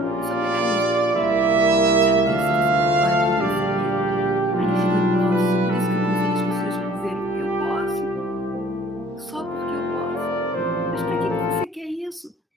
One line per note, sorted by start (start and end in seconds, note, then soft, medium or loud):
0.03 1.12 A#1 medium
0.03 1.12 A#3 medium
0.03 1.17 F4 loud
0.03 1.12 G4 medium
0.03 1.12 D5 loud
1.15 2.29 C2 medium
1.15 2.25 A#3 medium
1.15 2.28 E4 medium
1.15 2.29 G4 medium
1.15 2.25 E5 loud
2.27 3.43 D2 medium
2.27 3.43 A3 medium
2.27 2.64 D4 medium
2.27 3.42 F4 medium
2.27 3.42 F5 loud
2.65 3.02 F4 medium
3.03 3.42 A4 medium
3.40 4.55 A#1 medium
3.40 4.37 G3 medium
3.40 4.52 G4 medium
3.40 4.55 G4 loud
3.40 3.79 D5 loud
4.53 6.61 B1 medium
4.53 6.57 G3 medium
4.53 5.26 D4 loud
4.53 6.56 F4 medium
4.53 5.41 F4 medium
5.31 5.71 B4 loud
5.69 6.92 D4 medium
5.69 6.52 A4 loud
6.51 6.90 G4 medium
6.90 8.11 C2 medium
6.90 8.11 G3 medium
6.90 8.17 F4 medium
6.90 8.76 G4 medium
6.90 8.93 G4 medium
8.15 9.02 C2 medium
8.15 8.57 C4 medium
8.15 9.04 E4 medium
8.56 8.98 A3 medium
8.97 9.37 A#3 medium
9.37 10.51 F1 medium
9.37 10.51 A3 medium
9.37 11.64 C4 medium
9.37 10.12 C4 medium
9.37 10.17 F4 medium
10.16 10.54 A#4 medium
10.16 10.56 D5 loud
10.55 11.64 A1 medium
10.55 11.64 F3 medium
10.55 10.94 A4 medium
10.55 10.92 C5 medium
10.93 11.33 G4 medium
10.93 11.30 A#4 medium
11.30 11.64 F4 medium
11.30 11.64 A4 medium